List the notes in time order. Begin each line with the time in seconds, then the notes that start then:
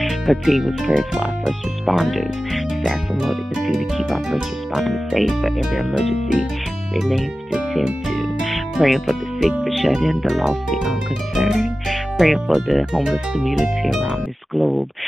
Already playing: A#1
0.09 D#4 A#4
0.26 F1
0.43 C4 F5
0.78 D4 C5
0.97 D#4
1.12 G#1 F4
1.46 G#4
1.64 G#1 C5
1.98 C4 D#4
2.33 G#4
2.50 D#2 D#5
2.70 D4
2.85 D#4 G#4
3.03 G2
3.20 B3 D5
3.54 D4 B4
3.74 D4
3.89 D2 C4 D4
4.08 D4
4.24 B3 G4
4.40 D#2 D4 B4
4.75 A#3 D#4
5.10 A#4
5.28 A#1 D4 D5
5.63 D#4 A#4
5.79 C2
5.97 A#3 E5
6.32 C4 A#4
6.49 D4
6.66 G2 E4
7.01 G4
7.18 D2 A#4
7.52 C4 D4
7.87 A4
8.04 A1 D4 D5
8.39 E4 A4
8.56 G1
8.73 C4 D5
8.92 B3
9.08 B3 B4
9.42 D2 D4
9.77 G4
9.95 C2 B4
10.29 D#4
10.47 G4
10.68 A#4
10.81 G#1 A#4 C5
11.01 C5
11.16 D5 D#5
11.33 G1 C5 D#5
11.51 F4 F5
11.85 G4 D5
12.19 A#1 D4
12.53 A#1 F4
12.71 C2
12.88 A#4
13.06 D#4 C5
13.23 G4 A#4
13.57 G#1 C5 F5
13.92 D#5
14.09 G1 C5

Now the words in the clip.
Continuous prayers for our first responders. Just ask the Lord to continue to keep our first responders safe for every emergency that they may have to attend to. Praying for the sick, the shut in, the lost, the unconcerned. Praying for the homeless community around this globe